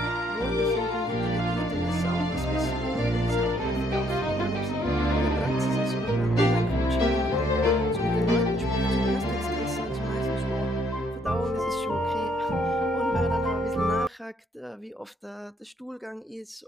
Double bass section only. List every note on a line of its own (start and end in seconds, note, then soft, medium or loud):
0.00 0.30 A#1 soft
0.41 0.97 A#1 soft
1.08 1.61 A#1 soft
1.72 2.24 F1 soft
2.35 2.87 C2 soft
2.97 3.49 A#1 soft
3.60 4.12 C2 soft
4.23 4.74 G1 medium
4.83 5.35 D2 medium
5.45 5.96 C2 medium
6.06 6.58 A#1 medium
6.69 7.21 C2 medium
7.32 7.84 D2 medium
7.95 8.48 A#1 medium
8.59 9.20 C2 soft
9.24 9.91 D2 soft
9.91 11.03 C2 soft
11.25 11.76 F1 soft
11.89 12.39 F1 soft
12.52 13.01 E1 soft
13.14 13.63 E1 soft
13.76 14.07 F1 medium